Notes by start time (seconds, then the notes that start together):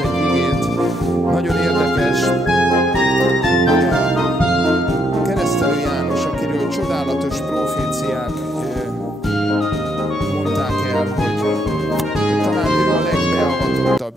0.03 F2 F4 D5 D6, concert bass drum, snare
0.27 F3 A#3 F4, snare
0.52 A#1, concert bass drum, snare
0.76 F3 A#3 F4
1.00 F2 G4, concert bass drum, snare
1.24 F3 A#3 F4
1.48 F2 G#4 F5 F6, concert bass drum, snare, crash
1.72 G#3 C4 F4 G#4, snare
1.86 snare
1.97 C2 F4 G#5 G#6, concert bass drum, snare
2.21 G#3 C4 F4 G#4 F5 F6, snare
2.46 F2 G#4 G#5 G#6, concert bass drum
2.70 G#3 C4 F4 G#4, snare
2.94 C2 G4 A#5 A#6, concert bass drum, snare
3.19 G#3 C4 F4 G#4, snare
3.42 F2 F4 A5 A6, concert bass drum, snare
3.66 A3 D#4 F4 A4 G5 G6, snare
3.80 snare
3.91 C2 D#4 F5 F6, concert bass drum, snare
4.15 A3 D#4 F4 A4 D#5 D#6, snare
4.39 F2 F4 F5 F6, concert bass drum
4.63 A3 D#4 F4 A4, snare
4.88 C2 G4, concert bass drum, snare
5.12 A3 D#4 F4 A4, snare
5.36 A#1 F4 C#5 C#6, concert bass drum, snare, crash
5.61 G#3 C#4 F4 G#4 F5 F6, snare
5.73 snare
5.85 F2 D#4 D#5 D#6, concert bass drum, snare
6.09 G#3 C#4 F4 G#4 C#5 C#6, snare
6.33 A#1 C#4 A#4 A#5, concert bass drum
6.58 G#3 C#4 F4 G#4, snare
6.69 C5 C6
6.81 F2 C#5 C#6, concert bass drum, snare
7.06 G#3 C#4 F4 G#4, snare
7.29 D#2 C4 D#5 D#6, concert bass drum, snare
7.53 G#3 C4 D#4 G#4, snare
7.67 snare
7.79 D#2 C4, concert bass drum, snare
8.03 G#3 C4 D#4 G#4, snare
8.16 C#4
8.27 D#2 D#4, concert bass drum, snare
8.51 G3 A#3 D#4 G4
8.64 F4
8.75 A#1 G4, concert bass drum, snare
8.99 G3 A#3 D#4 G4
9.24 G#2 F5 F6, concert bass drum, snare, crash
9.49 G#3 C4 D#4 G#4
9.59 D#5 D#6, snare
9.72 D#2, concert bass drum, snare
9.84 snare
9.97 G#3 C4 D#4 G#4, snare
10.09 C#5 C#6
10.21 G2, concert bass drum, snare
10.45 A#3 D#4 A#4 D#5 D#6, snare
10.57 snare
10.69 G2 C5 C6, concert bass drum, snare
10.92 A#3 D#4 A#4 A#5
11.06 snare
11.17 G#2 G#4 G#5, concert bass drum, snare, crash
11.41 G#3 C4 D#4 G#4 C#5 C#6
11.54 snare
11.66 D#2 C5 C6, concert bass drum, snare
11.78 snare
11.89 G#3 C4 D#4 G#4, snare
12.03 A#4 A#5
12.14 G#2 G#4 G#5, concert bass drum, snare
12.39 G#3 C4 D#4 G#4, snare
12.51 A#4 A#5, snare
12.63 D#2 C5 C6, concert bass drum, snare
12.88 G#3 C4 D#4 G#4
13.00 snare
13.12 F2 C#5 C#6, concert bass drum, snare, crash
13.37 G#3 C4 F4 G#4
13.49 C5 C6, snare
13.61 C2, concert bass drum, snare
13.73 snare
13.85 G#3 C4 F4 G#4, snare